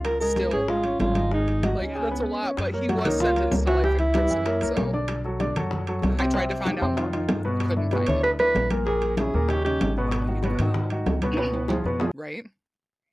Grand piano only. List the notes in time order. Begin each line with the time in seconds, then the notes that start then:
Already playing: F4 F5
0.21 G#3 G#4
0.53 C#4 C#5
0.68 G#3 G#4
0.84 C#4 C#5
1.16 D#4 D#5
1.32 G#3 G#4
1.63 D#4 D#5
1.95 G#4 G#5
2.11 B3 B4
2.43 C#4 C#5
2.74 A#3 A#4 C#5
2.89 F#3 F#4 F#5
3.05 A#3 A#4 C#5
3.36 A#3 A#4 C#5
3.67 E3 E4 E5
3.83 E3 E4 E5
4.15 G3 G4 B4
4.31 E3 E4 E5
4.46 A#3 A#4 C#5
4.62 A#3 A#4 C#5
4.93 D3 D4 D5
5.25 F#3 F#4 A4
5.40 D3 D4 D5
5.57 F#3 F#4 A4
5.88 F#3 F#4 A4
6.19 C3 C4 C5
6.35 C3 C4 C5
6.66 D#3 D#4 G4
6.81 C3 C4 C5
6.97 D#3 D#4 F4
7.13 D#3 D#4 F4
7.45 B2 B3 B4
7.76 D3 D4 E4
7.93 B2 B3 B4
8.08 D3 D4 E4
8.40 D3 D4 E4
8.71 A#2 A#3 A#4
8.87 A#2 A#3 A#4
9.19 C#3 C#4 E4
9.34 A#2 A#3 A#4
9.50 C#3 C#4 D#4
9.66 C#3 C#4 D#4
9.97 B2 B3 B4
10.28 D#3 D#4 F#4
10.45 B2 B3 B4
10.61 D#3 D#4 F#4
10.91 D#3 D#4 F#4
11.23 B2 B3 B4
11.38 B2 B3 B4
11.71 F3 F4 G#4
11.86 B2 B3 B4
12.01 F3 F4 G#4